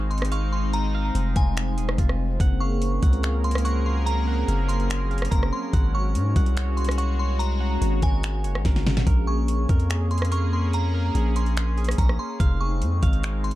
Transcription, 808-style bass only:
Already playing: G#1
1.15 F1
1.36 F1
1.77 D#1
1.88 F1
1.98 F1
2.40 F#1
3.03 C#2
4.48 F#1
5.32 F#1
5.73 G#1
6.15 G#2
6.36 C2
7.82 G#1
8.03 G#1
8.44 F#1
8.55 G#1
8.65 G#1
9.07 A#1
9.69 F2
11.15 A#1
11.98 A#1
12.40 F1
12.82 F2
13.03 G#1

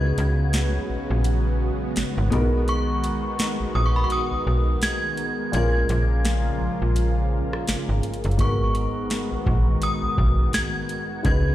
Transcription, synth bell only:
Already playing: G#6
2.69 C#6
3.75 D#6
3.86 C#6
3.96 B5
4.04 C#6
4.12 D#6
4.83 G#6
5.55 G#6
8.41 C#6
9.83 D#6
10.54 G#6
11.26 G#6

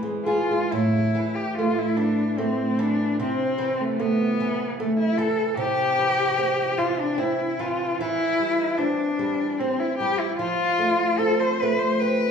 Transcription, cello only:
0.25 F4
0.71 E4
1.35 G4
1.57 F4
1.78 E4
1.96 D4
2.38 C4
2.79 D4
3.21 C4
3.81 A3
4.01 B3
4.79 A3
4.99 E4
5.17 A4
5.57 G4
6.78 F4
6.99 D4
7.18 E4
7.60 F4
7.98 E4
8.78 D4
9.59 C4
9.80 E4
9.98 G4
10.19 E4
10.37 F4
11.19 A4
11.40 C5
11.60 B4
11.79 C5
11.99 B4

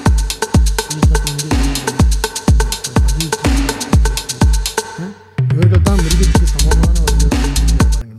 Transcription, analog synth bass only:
0.30 A1
0.79 A1
0.91 A1
1.15 A1
1.27 A1
1.75 A1
2.24 A1
2.72 A1
2.84 A1
3.08 A1
3.21 A1
3.69 A1
4.17 A1
4.66 A1
4.78 A1
6.11 A1
6.59 A1
6.71 A1
6.95 A1
7.08 A1
7.56 A1

